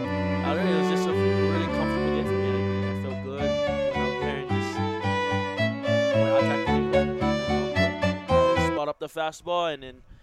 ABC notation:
X:1
M:2/4
L:1/16
Q:1/4=110
K:G
V:1 name="Violin"
d4 d4 | d4 d4 | d4 d2 e2 | [K:D] f2 f2 f2 f2 |
g2 g2 g2 g2 | e2 e2 e2 e2 | f2 f2 f2 f2 | [K:Dmix] a2 a2 g2 g2 |]
V:2 name="Violin"
B4 A4 | B4 c4 | B6 z2 | [K:D] d2 c2 B2 A2 |
G2 A2 B4 | e2 d2 c2 B2 | A2 c2 d4 | [K:Dmix] e2 d2 c2 B2 |]
V:3 name="Viola"
D3 E F4 | G3 E D E F2 | G4 z4 | [K:D] D4 F4 |
E4 D4 | C4 E4 | F4 E2 F2 | [K:Dmix] D4 E4 |]
V:4 name="Cello" clef=bass
F,,4 F,4 | G,,4 D,,4 | G,,6 z2 | [K:D] D,,2 D,,2 D,,2 D,,2 |
G,,2 G,,2 G,,2 G,,2 | A,,2 A,,2 A,,2 A,,2 | D,,2 D,,2 D,,2 D,,2 | [K:Dmix] F,,2 F,,2 E,,2 E,,2 |]